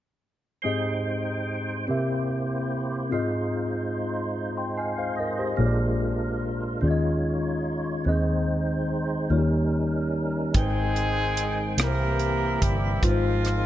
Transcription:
0.62 tine electric piano G#2 C4 G4 G#4 D#5, tonewheel organ G#3 D#4 C5 G5
1.87 tine electric piano C3 C4 G4 A#4 E5, tonewheel organ A#3 E4 G4 C5
3.10 tine electric piano G#2 C4 F4 G#4, tonewheel organ G#3 D#4 F4 C5
3.14 tine electric piano D#5
4.57 tine electric piano G5 C6
4.77 tine electric piano D#5 G#5, tonewheel organ F5
4.98 tine electric piano C5 F5
5.16 tine electric piano A#4 D#5, tonewheel organ D#5
5.39 tine electric piano G4 C5
5.56 fingered electric bass A#1, tine electric piano A#2 A#3 F4 G#4 C#5, tonewheel organ G#3 D4 F4 A#4
5.66 tine electric piano D5
6.81 fingered electric bass D#2, tine electric piano D#3 C#4 F4 G#4 D5, tonewheel organ G#3 D#4 F4 C5
6.87 tonewheel organ C#5, tine electric piano D#5
8.04 fingered electric bass D#2, tine electric piano D#3 C4 D#4 G#4, tonewheel organ G#3 C4 D#4 B4
8.09 tonewheel organ C5, tine electric piano D#5
9.30 fingered electric bass D#2, tine electric piano D#3 A#3 D#4 F4 C#5, tonewheel organ G3 C#4 D#4 A#4
9.38 tine electric piano G4
10.54 fingered electric bass G#1, tine electric piano G#2 G#3 D#4 B4 G5, tonewheel organ D#3 G#3 C4 G5, horn section G#3 C4 D#4 G#4, kick, closed hi-hat
10.63 tine electric piano C5
10.96 closed hi-hat
11.37 closed hi-hat
11.77 fingered electric bass C2, tine electric piano C3 A#3 E4 G4 A#4, horn section A#3 E4 G4 A#4, tonewheel organ C4 G4, cross-stick, closed hi-hat
11.82 tonewheel organ E3 A#3
11.87 tine electric piano C5
12.19 closed hi-hat
12.61 fingered electric bass G1, horn section G3 G4, kick, closed hi-hat
13.02 fingered electric bass G#1, tine electric piano G#2 G#3 D#4 F4 B4, tonewheel organ D#3 G#3 C4 F4, horn section F3 C4 F4, kick, closed hi-hat
13.11 tine electric piano C5
13.45 cross-stick, closed hi-hat

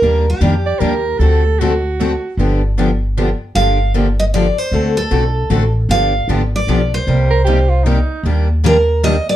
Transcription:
Already playing: steel-string acoustic guitar A#4
0.02 upright bass D#2, steel-string acoustic guitar D#3 G3 A#3 D4 G4
0.30 steel-string acoustic guitar G4
0.41 upright bass F2, steel-string acoustic guitar D#3 G3 A#3 D4 G4
0.66 soprano saxophone D5
0.80 upright bass D#2, steel-string acoustic guitar D#3 G3 A#3 D4 G4, soprano saxophone A#4
1.19 upright bass D2, steel-string acoustic guitar D3 A3 C4 F#4 A4, soprano saxophone A4
1.59 steel-string acoustic guitar D3 A3 C4 F#4 A4, soprano saxophone F#4
2.00 steel-string acoustic guitar D3 A3 C4 F#4 A4
2.37 upright bass G1, steel-string acoustic guitar D3 F3 B3 D4 G4
2.78 steel-string acoustic guitar D3 F3 B3 D4 G4
3.17 steel-string acoustic guitar D3 F3 B3 D4 G4
3.55 upright bass G1, steel-string acoustic guitar D3 F3 A#3 D4 G4 F5
3.94 steel-string acoustic guitar D3 F3 A#3 D4 G4
4.19 steel-string acoustic guitar D#5
4.34 steel-string acoustic guitar D3 F3 A#3 D4 G4 D5
4.58 steel-string acoustic guitar C5
4.72 upright bass D2, steel-string acoustic guitar D3 A3 C4 F#4 A4
4.97 steel-string acoustic guitar A4
5.11 upright bass B1, steel-string acoustic guitar D3 A3 C4 F#4 A4
5.50 upright bass A1, steel-string acoustic guitar D3 A3 C4 F#4 A4
5.89 upright bass G1, steel-string acoustic guitar D3 F3 B3 D4 G4 F5
6.28 upright bass G#1, steel-string acoustic guitar D3 F3 B3 D4 G4
6.56 steel-string acoustic guitar D5
6.67 upright bass B1, steel-string acoustic guitar D3 F3 B3 D4 G4
6.94 steel-string acoustic guitar C5
7.07 upright bass C2, steel-string acoustic guitar C3 G3 A#3 D#4 G4
7.30 soprano saxophone A#4
7.45 steel-string acoustic guitar C3 G3 A#3 D#4 G4, soprano saxophone G4
7.69 soprano saxophone F4
7.84 steel-string acoustic guitar C3 G3 A#3 D#4 G4, soprano saxophone D#4
8.23 upright bass D#2, steel-string acoustic guitar D#3 G3 A#3 D4 G4
8.64 steel-string acoustic guitar D#3 G3 A#3 D4 G4 A#4
9.03 steel-string acoustic guitar D#3 G3 A#3 D4 G4 D#5
9.29 steel-string acoustic guitar D5

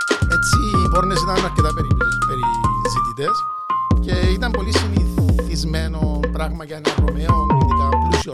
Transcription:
Already playing: celesta F6
0.01 closed hi-hat
0.07 snare, clap, closed hi-hat
0.14 closed hi-hat
0.22 808-style bass D1, kick, closed hi-hat
0.32 celesta F6, closed hi-hat
0.53 808-style bass D#1, celesta D#6, kick, closed hi-hat
0.74 808-style bass D#2, celesta D6
0.85 808-style bass G1, kick, closed hi-hat
0.95 celesta D#6, closed hi-hat
1.16 celesta C6, cross-stick, closed hi-hat
1.37 snare, clap
1.58 808-style bass D#1, celesta D6, kick, closed hi-hat
1.70 closed hi-hat
1.80 808-style bass D#1
1.91 808-style bass D#1, kick
2.01 celesta F6, cross-stick
2.12 closed hi-hat
2.22 celesta D#6, closed hi-hat
2.43 celesta A#5
2.54 closed hi-hat
2.64 808-style bass D#1, celesta C6, closed hi-hat
2.85 cross-stick, closed hi-hat
2.96 celesta D6
3.28 celesta D#6
3.70 celesta C6
3.91 808-style bass A#1, kick
4.12 808-style bass A#1
4.23 808-style bass A#1, kick
4.54 cross-stick
4.66 808-style bass F2
4.75 snare, clap
4.97 808-style bass A#1, kick
5.18 808-style bass F2
5.29 808-style bass A#1, kick
5.39 cross-stick
5.71 808-style bass D2
5.87 808-style bass A#1
6.02 808-style bass A#1
6.23 cross-stick
6.86 snare, clap
6.98 808-style bass A#1, kick
7.08 cross-stick
7.29 808-style bass C2, celesta C6, kick
7.50 808-style bass C3, celesta A#5
7.61 808-style bass D#2, kick
7.71 celesta C6
7.92 celesta A5, cross-stick
8.13 snare, clap

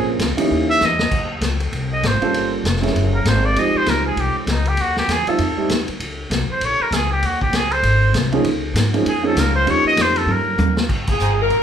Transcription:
Already playing: upright bass A#1, grand piano F3 A#3 C4 C#4 G#4, muted trumpet G#4
0.19 upright bass C#2, snare, hi-hat pedal, ride
0.37 grand piano E3 A#3 C#4 D#4 G4, muted upright bass stroke, ride
0.51 upright bass D#2
0.70 muted trumpet E5
0.80 upright bass E2, snare, hi-hat pedal
0.85 muted trumpet D#5
0.99 snare
1.11 upright bass D#2, kick, crash
1.41 upright bass C#2, snare, hi-hat pedal, ride
1.60 ride
1.72 upright bass C2, ride
1.93 muted trumpet D#5
2.03 upright bass G#1, muted trumpet C5, snare, hi-hat pedal, ride
2.21 grand piano G3 A#3 C#4 F4 A4, muted upright bass stroke, ride
2.33 upright bass G1, ride
2.64 upright bass F1, snare, hi-hat pedal, ride
2.76 snare
2.81 grand piano F#3 A#3 C#4 E4 G#4, ride
2.87 snare
2.95 upright bass F#1, ride
3.15 muted trumpet A#4
3.25 upright bass G#1, muted trumpet C5, snare, hi-hat pedal, ride
3.45 muted trumpet D5
3.55 upright bass F2, grand piano F3 G#3 C4 D#4 G4, muted trumpet D#5, ride
3.74 muted trumpet C5, muted upright bass stroke
3.86 upright bass C#2, muted trumpet A#4, snare, hi-hat pedal, ride
4.06 muted trumpet G#4
4.16 upright bass C2, ride
4.20 muted trumpet G4
4.35 muted trumpet C4, muted upright bass stroke
4.47 upright bass C#2, snare, hi-hat pedal, ride
4.51 muted trumpet D#4
4.65 muted trumpet G4, ride
4.77 upright bass D#2, ride
4.81 muted trumpet F#4
4.96 muted trumpet G4, snare
5.07 upright bass E2, snare, hi-hat pedal, ride
5.12 muted trumpet G#4
5.26 grand piano G3 A3 C4 D#4 F4, muted trumpet A4, muted upright bass stroke, ride
5.38 upright bass F2, ride
5.56 grand piano G3 A3 C4 D#4 G4, muted upright bass stroke
5.69 upright bass D#2, snare, hi-hat pedal, ride
5.88 muted upright bass stroke, ride
6.00 upright bass C#2, ride
6.30 upright bass C2, snare, hi-hat pedal, ride
6.49 muted trumpet C5, muted upright bass stroke
6.60 upright bass A#1, ride
6.65 muted trumpet C#5
6.80 muted trumpet A#4, muted upright bass stroke
6.91 upright bass C#2, muted trumpet G#4, snare, hi-hat pedal, ride
7.12 muted trumpet G4
7.22 upright bass D#2, muted trumpet F#4, ride
7.41 muted trumpet G4, kick
7.52 upright bass C#2, muted trumpet G#4, snare, hi-hat pedal, ride
7.71 muted trumpet C5, ride
7.83 upright bass G#1, ride
8.13 upright bass C2, snare, hi-hat pedal, ride
8.32 grand piano F3 A#3 C#4 D#4 G#4, ride
8.44 upright bass C#2, ride
8.74 upright bass G#2, snare, hi-hat pedal, ride
8.93 grand piano F3 A#3 C#4 D#4 G#4, ride
9.05 upright bass F2, muted trumpet G#4, ride
9.23 grand piano F3 A#3 C#4 D#4 G#4, muted trumpet A4
9.36 upright bass C#2, muted trumpet A#4, snare, hi-hat pedal, ride
9.55 muted trumpet C5
9.66 upright bass D#2, grand piano F3 A#3 C#4 D#4 G4, muted trumpet C#5, ride
9.84 muted trumpet D#5, muted upright bass stroke
9.97 upright bass F2, snare, hi-hat pedal, ride
10.01 muted trumpet C5
10.16 muted trumpet A4, ride
10.26 upright bass G2, high tom
10.31 muted trumpet A#4
10.58 upright bass D#2, hi-hat pedal, high tom
10.77 snare
10.89 upright bass G#1, kick, crash
11.07 saxophone section G#4, kick, crash
11.19 upright bass G1, trumpet section G#4 C5 G5 A#5, hi-hat pedal
11.42 saxophone section A#4
11.50 upright bass A#1, ride

